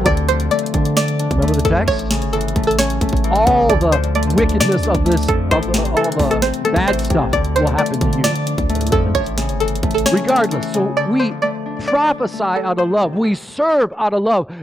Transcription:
Already playing: C3 A3 C4 D4
0.06 D2 D3 D5, kick, closed hi-hat
0.17 closed hi-hat
0.28 F3 C5, closed hi-hat
0.40 closed hi-hat
0.51 A3 D5, closed hi-hat
0.59 closed hi-hat
0.66 closed hi-hat
0.74 D3 D4, kick, closed hi-hat
0.85 closed hi-hat
0.97 D5, snare, closed hi-hat
1.08 closed hi-hat
1.19 D4, closed hi-hat
1.31 D2, kick, closed hi-hat
1.42 A3, closed hi-hat
1.48 closed hi-hat
1.54 closed hi-hat
1.59 closed hi-hat
1.65 F2 F3 A4, kick, closed hi-hat
1.88 A1 A2 C#5, kick, closed hi-hat
1.99 closed hi-hat
2.10 C#3, snare, closed hi-hat
2.22 G1, closed hi-hat
2.33 E3 A4, closed hi-hat
2.41 closed hi-hat
2.48 closed hi-hat
2.55 A1 A3, kick, closed hi-hat, open hi-hat
2.64 A4, closed hi-hat
2.71 closed hi-hat
2.78 C#4 C#5, snare, closed hi-hat
2.90 closed hi-hat
3.01 A1 A3, kick, closed hi-hat
3.09 kick, closed hi-hat
3.17 closed hi-hat
3.24 E3, closed hi-hat
3.36 closed hi-hat
3.47 A1 C#3, kick, closed hi-hat
3.69 D2 D3 D5, kick, closed hi-hat
3.81 closed hi-hat
3.92 F3 C5, closed hi-hat
4.04 closed hi-hat
4.15 A3 D5, closed hi-hat
4.23 closed hi-hat
4.30 closed hi-hat
4.38 D2 D4, kick, closed hi-hat
4.49 closed hi-hat
4.60 D3 D5, snare, closed hi-hat
4.72 closed hi-hat
4.77 D2
4.83 D4, closed hi-hat
4.95 D2, kick, closed hi-hat
5.05 A3, closed hi-hat
5.12 closed hi-hat
5.17 closed hi-hat
5.23 closed hi-hat
5.28 F2 F3 A4, kick, closed hi-hat
5.51 A1 A2 C5, kick, closed hi-hat
5.63 closed hi-hat
5.74 C3, snare, closed hi-hat
5.85 closed hi-hat
5.97 E3 A4, closed hi-hat
6.04 closed hi-hat
6.12 closed hi-hat
6.19 A1 A3, kick, open hi-hat
6.31 A4, closed hi-hat
6.42 C4 C5, snare, closed hi-hat
6.54 closed hi-hat
6.65 A3 A4, closed hi-hat
6.76 A1, kick, closed hi-hat
6.88 E3 C5, closed hi-hat
6.93 closed hi-hat
6.99 closed hi-hat
7.05 closed hi-hat
7.10 A1 C3, kick, closed hi-hat
7.33 D2 D3 D5, kick, closed hi-hat
7.45 closed hi-hat
7.56 F3 C5, closed hi-hat
7.67 closed hi-hat
7.78 A3 D5, closed hi-hat
7.86 closed hi-hat
7.94 closed hi-hat
8.01 D3 D4, kick, closed hi-hat
8.13 closed hi-hat
8.24 D5, snare, closed hi-hat
8.36 closed hi-hat
8.47 D4, closed hi-hat
8.58 D2, kick, closed hi-hat
8.69 A3, closed hi-hat
8.75 closed hi-hat
8.81 closed hi-hat
8.87 closed hi-hat
8.92 F2 F3 A4, kick, closed hi-hat
9.15 A1 A2 C#5, kick, closed hi-hat
9.26 closed hi-hat
9.38 C#3, snare, closed hi-hat
9.49 G1, closed hi-hat
9.60 E3 A4, closed hi-hat
9.68 closed hi-hat
9.76 closed hi-hat
9.83 A1 A3, kick, closed hi-hat, open hi-hat
9.91 A4, closed hi-hat
9.98 closed hi-hat
10.06 C#4 C#5, snare, closed hi-hat
10.17 closed hi-hat
10.29 A3, closed hi-hat
10.36 closed hi-hat
10.44 closed hi-hat
10.51 E3, closed hi-hat
10.63 closed hi-hat
10.74 C#3, closed hi-hat
10.97 D3 D5
11.19 F3 C5
11.42 A3 D5
11.66 D4
11.88 D5
12.10 D4
12.33 A3
12.55 F3 A4
12.78 A2 C5
13.01 C3
13.24 E3 A4
13.47 A3
13.58 A4
13.69 C4 C5
13.92 A3 A4
14.15 E3 C5
14.38 C3

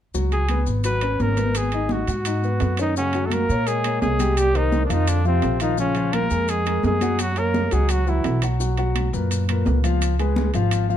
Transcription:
0.14 C#2 F#3 F#4, high conga, maracas
0.31 G#4, high conga, high timbale, maracas
0.49 B3 B4, high conga, high timbale, maracas
0.67 G#1, high conga, maracas
0.84 F#3 F#4 B4, high conga, high timbale, maracas
1.01 C#4 C#5, high conga, high timbale, maracas
1.20 G#1 A#4, high conga, maracas
1.37 B3 B4, high conga, high timbale, maracas
1.54 G#4, high conga, high timbale, maracas
1.72 D#4 D#5, high conga, high timbale, maracas
1.89 F#4, high conga, maracas
2.07 G#2 F#4 F#5, high conga, high timbale, maracas
2.24 D#4 D#5, high conga, high timbale, maracas
2.42 B3 B4, high conga, maracas
2.59 F#2, high conga, high timbale, low timbale, maracas
2.77 D#3 C#4 D#4 C#5, high conga, high timbale, maracas
2.95 C#3 F#3 C#4 F#4 F#5, high conga, maracas
3.13 F#3 F#4 F#5, high conga, high timbale, maracas
3.24 A3 A4
3.30 A#3 A#4, high conga, high timbale, maracas
3.48 A#2 A#3 A#4 C#5, high conga, maracas
3.67 G#3 G#4, high conga, high timbale, maracas
3.84 A#3 A#4 C#5, high conga, high timbale, maracas
4.02 C2 G#3 G#4, high conga, low timbale, maracas
4.19 G3 G4 G5, high conga, high timbale, maracas
4.37 G3 G4, high conga, high timbale, maracas
4.54 D#3 A#3 D#4 A#4 C5, high conga, high timbale, maracas
4.72 high conga, maracas
4.85 D3 D4
4.90 F2 D#3 F3 D#4 F4 F5, high conga, high timbale, maracas
5.07 D3 D4, high conga, high timbale, maracas
5.25 C3 F3 C4 F4 F5, high conga, maracas
5.42 A#1, high conga, high timbale, low timbale, maracas
5.60 D#3 F3 D#4 F4 F5, high conga, high timbale, maracas
5.77 C#3 F3 C#4 F4 F5, high conga, maracas
5.95 F3 F4 F5, high conga, high timbale, maracas
6.13 A#3 A#4, high conga, high timbale, maracas
6.30 F2 G#3 G#4 A#4, high conga, maracas
6.48 G#3 G#4, high conga, high timbale, maracas
6.66 G#3 G#4 A#4, high conga, high timbale, maracas
6.83 F#2 G#3 G#4, high conga, low timbale, maracas
7.01 F#3 F#4 F#5, high conga, high timbale, maracas
7.19 F#3 F#4, high conga, high timbale, maracas
7.36 A#3 A#4 C#5, high timbale, maracas
7.54 high conga, maracas
7.71 C#2 F#3 G#3 F#4 G#4 F#5, high conga, high timbale, maracas
7.89 F#3 F#4, high conga, high timbale, maracas
8.07 E3 F#3 E4 F#4 F#5, high conga, maracas
8.24 B1, high conga, high timbale, low timbale, maracas
8.42 F#3 F#4 F#5, high conga, high timbale, maracas
8.60 F#3 F#4 F#5, high conga, maracas
8.77 F#3 F#4 F#5, high conga, high timbale, maracas
8.95 high conga, high timbale, maracas
9.13 F#2 A#2 A#4 B4, high conga, maracas
9.30 high conga, high timbale, maracas
9.48 A#2 A#4 B4, high conga, high timbale, maracas
9.65 C#2, high conga, low timbale, maracas
9.83 F3 F4 F5, high conga, high timbale, maracas
10.02 high conga, high timbale, maracas
10.19 G#3 G#4 B4, high conga, high timbale, maracas
10.36 high conga, maracas
10.54 G#1 F3 F4 F5, high conga, high timbale, maracas
10.71 high conga, high timbale, maracas
10.89 F3 F4 F5, high conga, maracas

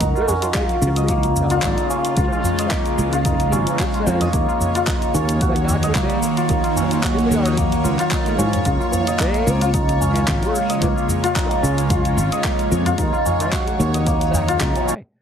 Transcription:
Already playing: A#3 F#4 A#4 D#5
0.01 C#2 C#3 D#4, kick, closed hi-hat, shaker
0.15 tabla na, shaker
0.21 G#3
0.28 C#4, tabla ge, shaker
0.42 F4, closed hi-hat, tabla na, tabla tin, shaker
0.54 F4, kick, clap, closed hi-hat, shaker
0.69 closed hi-hat, shaker
0.82 C#2, tabla na, shaker
0.96 D#5, closed hi-hat, shaker
1.08 A#3, kick, closed hi-hat, shaker
1.23 closed hi-hat, shaker
1.36 tabla ge, shaker
1.50 F4, closed hi-hat, tabla tin, shaker
1.62 G#1 D#4, kick, clap, closed hi-hat, shaker
1.78 closed hi-hat, shaker
1.90 C#4 C#5, tabla tin, shaker
2.05 closed hi-hat, shaker
2.17 C#2 F4, kick, closed hi-hat, shaker
2.33 tabla na, shaker
2.44 tabla ge, shaker
2.59 D#5, closed hi-hat, tabla na, tabla tin, shaker
2.71 A#3, kick, clap, closed hi-hat, shaker
2.86 closed hi-hat, shaker
2.98 C#2, shaker
3.13 F4, closed hi-hat, shaker
3.25 D#4, kick, closed hi-hat, tabla ge, shaker
3.40 closed hi-hat, shaker
3.52 G#1 C#4, tabla na, shaker
3.67 closed hi-hat, shaker
3.79 F4, kick, clap, closed hi-hat, shaker
3.94 closed hi-hat, tabla na, tabla tin, shaker
4.06 F2, shaker
4.21 D#5, closed hi-hat, tabla ge, shaker
4.33 D#2 D#3 A#3, kick, closed hi-hat, shaker
4.48 tabla na, shaker
4.60 tabla ge, shaker
4.68 A#3
4.75 F4, closed hi-hat, tabla na, tabla tin, shaker
4.85 F#3 D#4, kick, clap, closed hi-hat, shaker
5.02 closed hi-hat, shaker
5.14 D#2 C#4, tabla na, shaker
5.29 closed hi-hat, shaker
5.41 F#4, kick, closed hi-hat, shaker
5.56 closed hi-hat, shaker
5.69 tabla ge, shaker
5.83 D#5, closed hi-hat, tabla tin, shaker
5.95 C#2 A#3, kick, clap, closed hi-hat, shaker
6.10 closed hi-hat, shaker
6.23 tabla tin, shaker
6.37 F4, closed hi-hat, shaker
6.49 D#2 D#4, kick, closed hi-hat, shaker
6.64 closed hi-hat, tabla na, shaker
6.76 C#4, tabla ge, shaker
6.91 closed hi-hat, tabla na, tabla tin, shaker
7.03 F#4, kick, clap, closed hi-hat, shaker
7.19 closed hi-hat, shaker
7.30 D#2, shaker
7.45 D#5, closed hi-hat, shaker
7.57 A#3, kick, closed hi-hat, tabla ge, shaker
7.72 closed hi-hat, shaker
7.84 C#2, tabla na, shaker
7.99 F4, clap, closed hi-hat, shaker
8.11 D#4, kick, clap, closed hi-hat, shaker
8.26 closed hi-hat, tabla na, tabla tin, shaker
8.38 G#2 C#4, shaker
8.53 closed hi-hat, tabla ge, shaker
8.65 C#2 C#3 F4, kick, closed hi-hat, shaker
8.81 tabla na, shaker
8.93 G#3, tabla ge, shaker
9.07 D#5, closed hi-hat, tabla na, tabla tin, shaker
9.19 A#3, kick, clap, closed hi-hat, shaker
9.34 closed hi-hat, shaker
9.47 C#2, tabla na, shaker
9.61 F4, closed hi-hat, shaker
9.74 D#4, kick, closed hi-hat, shaker
9.89 closed hi-hat, shaker
10.00 C#4 F4, tabla ge, shaker
10.16 closed hi-hat, tabla tin, shaker
10.28 G#1 F4, kick, clap, closed hi-hat, shaker
10.43 closed hi-hat, shaker
10.55 tabla tin, shaker
10.70 D#5, closed hi-hat, shaker
10.82 C#2 A#3, kick, closed hi-hat, shaker
10.96 tabla na, shaker
11.08 tabla ge, shaker
11.24 F4, closed hi-hat, tabla na, tabla tin, shaker
11.36 D#4, kick, clap, closed hi-hat, shaker
11.51 closed hi-hat, shaker
11.63 C#2 C#4, shaker
11.78 closed hi-hat, shaker
11.90 F4, kick, closed hi-hat, tabla ge, shaker
12.05 closed hi-hat, shaker
12.17 G#1, tabla na, shaker
12.32 D#5, closed hi-hat, shaker
12.44 A#3, kick, clap, closed hi-hat, shaker
12.59 closed hi-hat, tabla na, tabla tin, shaker
12.71 F2, shaker
12.86 F4, closed hi-hat, tabla ge, shaker
12.98 D#2 D#3 D#4, kick, closed hi-hat, shaker
13.13 F#3, tabla na, shaker
13.25 C#4, tabla ge, shaker
13.32 A#3
13.40 closed hi-hat, tabla na, tabla tin, shaker
13.52 F#4, kick, clap, closed hi-hat, shaker
13.67 closed hi-hat, shaker
13.79 D#2, tabla na, shaker
13.94 D#5, closed hi-hat, shaker
14.06 A#3, kick, closed hi-hat, shaker
14.21 closed hi-hat, shaker
14.33 tabla ge, shaker
14.48 F4, closed hi-hat, tabla tin, shaker
14.61 C#2 D#4, kick, clap, closed hi-hat, shaker
14.76 closed hi-hat, shaker
14.87 C#4, tabla tin, shaker

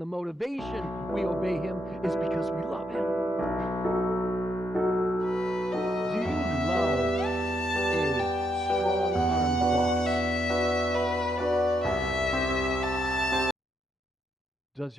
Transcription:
0.58 B1
1.08 G3 E4 B4
2.04 G3 E4 B4
2.94 G3 E4 B4
3.39 B1
3.85 F#3 D#4 A4
4.75 F#3 D#4 A4
5.24 B4
5.72 F#3 D#4 A4 D#5
6.21 E2 E5
6.75 G3 G4 B4
7.24 A5
7.75 G3 G4 B4
8.19 G5
8.70 G3 G4 B4
9.14 E2 F#5
9.60 D4 F#4 B4
10.06 E5
10.49 D4 F#4 B4
10.95 B4
11.38 D4 F#4 B4 D5
11.84 C2 E5
12.33 C4 G4 C5
12.83 A5
13.32 C4 G4 C5

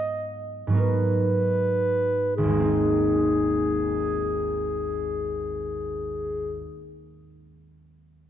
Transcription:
Already playing: G#2 F#3 B3 D#4 A#4 D#5
0.67 G#2 F#3
0.72 B3 D#4
0.77 A#4 B4
2.37 G#1 G#4
2.43 D#2
2.49 G#3
2.54 A#3
2.59 C4
2.65 D#4

